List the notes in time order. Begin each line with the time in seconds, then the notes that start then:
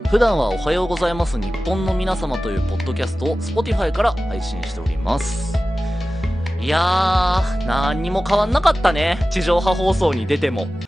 0.05 E1 D3 G#3 E4 B4 D5 E5 G#5, kick, closed hi-hat
0.28 E5, closed hi-hat
0.51 D4 F#5, closed hi-hat
0.74 G#5
0.97 E5, finger snap, closed hi-hat
1.20 E1, kick, closed hi-hat
1.42 G#5, closed hi-hat
1.54 cross-stick
1.65 E2 E5, closed hi-hat
1.77 E1
1.88 E1 B4 E5, kick, closed hi-hat
2.11 G#5, closed hi-hat
2.34 D5, closed hi-hat
2.57 E2 D4, kick, open hi-hat
2.80 finger snap, closed hi-hat
3.03 closed hi-hat
3.26 D4, closed hi-hat
3.49 closed hi-hat
3.71 A1 E3 A3 G#4 C#5 E5 G#5, kick, closed hi-hat
3.94 C#5, closed hi-hat
4.17 A3 F#5, closed hi-hat
4.40 G#5
4.63 C#5, finger snap, closed hi-hat
4.86 A1, kick, closed hi-hat
5.09 G#5, closed hi-hat
5.21 cross-stick
5.32 C#5, closed hi-hat
5.54 A1 E5, kick, closed hi-hat
5.78 G#5, closed hi-hat
6.00 B1 C#5, closed hi-hat
6.23 E2 A3, kick, cross-stick
6.46 finger snap, closed hi-hat
6.69 closed hi-hat
6.92 A3, closed hi-hat
7.15 A1, kick, closed hi-hat
7.38 F#1 F#4 E5 F#5, kick, closed hi-hat
7.61 E5, closed hi-hat
7.83 A3 F#5, closed hi-hat
8.07 F#5
8.29 E5, finger snap, closed hi-hat
8.52 F#1, kick, closed hi-hat
8.75 F#5, closed hi-hat
8.87 cross-stick
8.98 F#2 E5, closed hi-hat
9.10 F#1
9.21 F#1 E5, kick, closed hi-hat
9.44 F#5, closed hi-hat
9.67 C#5, closed hi-hat
9.90 F#2 A3, kick, open hi-hat
10.13 finger snap, closed hi-hat
10.36 closed hi-hat
10.58 A3, closed hi-hat
10.81 closed hi-hat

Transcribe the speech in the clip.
普段はおはようございます日本の皆様というポッドキャストを Spotify から配信しております。いやー、何にも変わんなかったね。地上波放送に出ても。